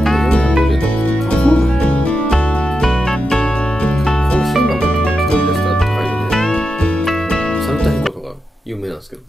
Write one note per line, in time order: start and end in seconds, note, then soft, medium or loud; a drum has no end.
0.00 0.30 D2 medium
0.00 0.21 C#4 medium
0.00 0.21 E4 medium
0.00 0.21 A4 medium
0.05 0.31 A3 soft
0.05 0.32 C#4 medium
0.05 0.31 E4 medium
0.05 0.53 F#4 medium
0.05 0.53 A4 medium
0.31 0.80 C#2 medium
0.31 0.56 A2 medium
0.31 0.57 E3 medium
0.31 0.57 A3 medium
0.31 0.71 C#4 medium
0.31 0.56 C#4 medium
0.31 0.71 E4 medium
0.31 0.54 E4 loud
0.31 0.71 A4 medium
0.56 0.81 A3 soft
0.56 0.82 C#4 soft
0.56 0.81 E4 medium
0.56 0.69 B4 medium
0.70 1.18 F#4 medium
0.80 1.31 A1 loud
0.80 1.06 E3 medium
0.80 1.07 A3 medium
0.80 1.21 C#4 medium
0.80 1.06 C#4 medium
0.80 1.21 E4 medium
0.80 1.04 E4 medium
0.80 1.21 A4 medium
1.05 1.30 A3 medium
1.05 1.31 C#4 medium
1.05 1.31 E4 medium
1.20 1.68 C#4 medium
1.30 1.80 B1 medium
1.30 1.56 A2 medium
1.30 1.56 E3 medium
1.30 1.57 A3 medium
1.30 1.71 C#4 medium
1.30 1.57 C#4 medium
1.30 1.71 E4 medium
1.30 1.55 E4 loud
1.30 1.71 A4 medium
1.56 1.80 A3 medium
1.56 1.81 C#4 medium
1.56 1.81 E4 medium
1.69 2.05 C#4 medium
1.80 2.05 C#2 loud
1.80 2.06 E3 medium
1.80 2.07 A3 medium
1.80 2.20 C#4 medium
1.80 2.06 C#4 medium
1.80 2.21 E4 medium
1.80 2.04 E4 medium
1.80 2.21 A4 medium
2.05 2.29 A3 medium
2.05 2.31 C#4 medium
2.05 2.31 D4 medium
2.05 2.31 E4 medium
2.05 muted upright bass stroke soft
2.30 2.80 D2 medium
2.30 2.56 D3 medium
2.30 2.56 A3 medium
2.30 2.70 D4 medium
2.30 2.55 D4 medium
2.30 2.71 F#4 medium
2.30 2.53 F#4 loud
2.30 2.79 F#4 medium
2.30 2.71 A4 medium
2.30 2.83 A4 medium
2.55 2.80 A3 soft
2.55 2.81 D4 soft
2.55 2.81 F#4 medium
2.80 3.30 B1 loud
2.80 3.06 D3 medium
2.80 3.06 A3 medium
2.80 3.20 D4 medium
2.80 3.05 D4 medium
2.80 3.21 F#4 medium
2.80 3.04 F#4 medium
2.80 3.06 F#4 medium
2.80 3.21 A4 medium
2.80 3.07 B4 loud
3.05 3.30 A3 soft
3.05 3.31 D4 medium
3.05 3.31 F#4 medium
3.05 3.14 A4 medium
3.05 3.14 C#5 loud
3.30 3.80 A1 medium
3.30 3.56 D3 medium
3.30 3.56 A3 medium
3.30 3.70 D4 medium
3.30 3.55 D4 medium
3.30 3.71 F#4 medium
3.30 3.54 F#4 medium
3.30 3.71 A4 medium
3.30 4.03 A4 medium
3.30 4.09 C#5 loud
3.55 3.79 A3 soft
3.55 3.81 D4 medium
3.55 3.81 F#4 medium
3.80 4.30 C#2 loud
3.80 4.06 D3 medium
3.80 4.06 A3 medium
3.80 4.21 D4 medium
3.80 4.05 D4 medium
3.80 4.21 F#4 medium
3.80 4.03 F#4 medium
3.80 4.21 A4 medium
4.05 4.30 A3 soft
4.05 4.31 D4 medium
4.05 4.31 F#4 medium
4.05 4.53 F#4 medium
4.05 4.53 A4 medium
4.30 4.80 D2 medium
4.30 4.56 D3 medium
4.30 4.56 A3 medium
4.30 4.71 D4 medium
4.30 4.56 D4 medium
4.30 4.71 F#4 medium
4.30 4.54 F#4 loud
4.30 4.71 A4 medium
4.55 4.80 A3 soft
4.55 4.81 D4 soft
4.55 4.81 F#4 soft
4.55 4.68 D5 medium
4.69 4.81 C#5 medium
4.81 5.30 E2 medium
4.81 5.06 D3 medium
4.81 5.07 A3 medium
4.81 5.21 D4 medium
4.81 5.05 D4 medium
4.81 5.21 F#4 medium
4.81 5.03 F#4 medium
4.81 5.21 A4 medium
4.81 4.93 D5 medium
4.94 5.06 D5 medium
5.05 5.30 A3 medium
5.05 5.31 D4 medium
5.05 5.30 F#4 medium
5.05 5.18 C#5 medium
5.18 5.28 D5 medium
5.30 5.80 F#2 medium
5.30 5.56 D3 medium
5.30 5.56 A3 medium
5.30 5.70 D4 medium
5.30 5.56 D4 loud
5.30 5.71 F#4 medium
5.30 5.54 F#4 loud
5.30 5.71 A4 loud
5.30 5.54 D5 medium
5.55 5.80 A3 medium
5.55 5.81 D4 medium
5.55 5.81 F#4 medium
5.55 5.80 D5 medium
5.79 6.30 G#2 medium
5.79 6.05 D3 medium
5.79 6.06 A3 medium
5.79 6.20 D4 medium
5.79 6.06 D4 medium
5.79 6.20 F#4 medium
5.79 6.28 F#4 medium
5.79 6.04 F#4 medium
5.79 6.20 A4 medium
5.79 6.32 B4 medium
6.05 6.30 A3 soft
6.05 6.31 D4 medium
6.05 6.31 F#4 medium
6.29 6.55 A2 medium
6.29 6.54 A2 medium
6.29 6.56 E3 medium
6.29 6.56 A3 medium
6.29 6.69 C#4 medium
6.29 6.55 C#4 medium
6.29 6.70 E4 medium
6.29 6.53 E4 loud
6.29 6.70 A4 medium
6.29 7.03 A4 medium
6.29 7.06 C#5 medium
6.54 6.78 A3 soft
6.54 6.80 C#4 medium
6.54 6.80 E4 medium
6.54 muted upright bass stroke soft
6.78 7.29 F2 medium
6.78 7.05 E3 medium
6.78 7.05 A3 medium
6.78 7.20 C#4 medium
6.78 7.05 C#4 medium
6.78 7.20 E4 medium
6.78 7.03 E4 medium
6.78 7.20 A4 medium
7.04 7.29 A3 soft
7.04 7.30 C#4 soft
7.04 7.30 E4 medium
7.04 7.30 C#5 medium
7.08 7.31 E5 medium
7.28 7.79 E2 medium
7.28 7.55 A2 medium
7.28 7.56 E3 medium
7.28 7.56 A3 medium
7.28 7.69 C#4 medium
7.28 7.55 C#4 medium
7.28 7.69 E4 medium
7.28 7.54 E4 medium
7.28 7.70 A4 medium
7.28 8.02 C#5 medium
7.28 8.06 E5 medium
7.55 7.78 A3 soft
7.55 7.79 C#4 soft
7.55 7.80 E4 medium
7.78 8.07 D2 medium
7.78 8.05 E3 medium
7.78 8.05 A3 medium
7.78 8.07 C#4 medium
7.78 8.04 C#4 medium
7.78 8.07 E4 medium
7.78 8.03 E4 medium
7.78 8.07 A4 medium
8.04 8.07 E4 medium